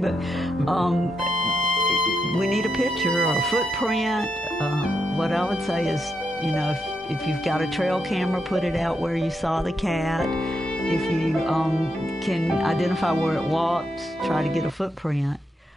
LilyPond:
<<
  \new Staff \with { instrumentName = "Violin" } { \time 4/4 \key c \major \tempo 4 = 50 r4 c'''4 b''4. a''8 | g''2.~ g''8 r8 | a'4 g'8 a'8 g'4 e'4 | }
  \new Staff \with { instrumentName = "Grand piano" } { \time 4/4 \key c \major << { r1 | r1 | <c' g' c''>4 <e' c'' e''>4 <g' e'' g''>4. <b' b''>8 | } \\ { <f,, f,>16 c'16 a'16 f''16 a''16 f''16 a'16 f'16 c16 c'16 a'16 f''16 a''16 f''16 a'16 f'16 | <g,, g,>16 b16 g'16 d''16 b'16 d''16 g'16 d'16 d16 b16 g'16 d''16 b'16 d''16 g'16 d'16 | c,8 <g c' e'>4 <g c' e'>8 g,8 <g c' e'>4 <g c' e'>8 | } >> }
>>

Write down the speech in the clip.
But um, we need a picture or a footprint. Uh, what I would say is, you know, if if you've got a trail camera, put it out where you saw the cat. If you um, can identify where it walked, try to get a footprint.